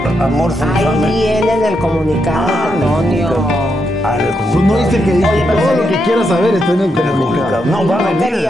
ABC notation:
X:1
M:4/4
L:1/16
Q:"Swing 16ths" 1/4=87
K:Eblyd
V:1 name="Clean electric guitar"
z4 G4 B6 G2 | z4 D4 G6 F2 | E2 F4 G2 F6 F2 |]
V:2 name="Steel-string acoustic guitar"
[B,,D,F,B,DG] [F,B,DG]2 [F,B,DG] [B,,D,F,B,DG]2 [F,B,DG] [F,B,DG]3 [F,B,DG]2 [B,,D,F,B,DG] [F,B,DG] [F,B,DG] [F,B,DG] | [G,,D,G,B,DG] [G,B,DG]2 [G,B,DG] [G,,D,G,B,DG]2 [G,B,DG]4 [G,B,DG]2 [G,,D,G,B,DG]2 [F,B,EB] [B,EB] | [E,F,B,EB] [B,EB]2 [B,EB] [E,F,B,EB]2 [F,B,EB]4 [F,B,EB]2 [E,F,B,EB] [B,EB] [F,B,EB] [B,EB] |]
V:3 name="Fingered electric bass" clef=bass
B,,,3 B,,,6 z G,,,4 z2 | G,,,3 G,,,6 z D,,4 E,,2 | z16 |]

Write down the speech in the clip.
amorfo Ahí infame. viene en el comunicado, Ah, en comunicado. Antonio. Ah, en el Pues comunicado. no viste que dije, Oye, pero todo sería- lo que quieras saber está en el En el comunicado. comunicado. No, Y va a no venir en quería.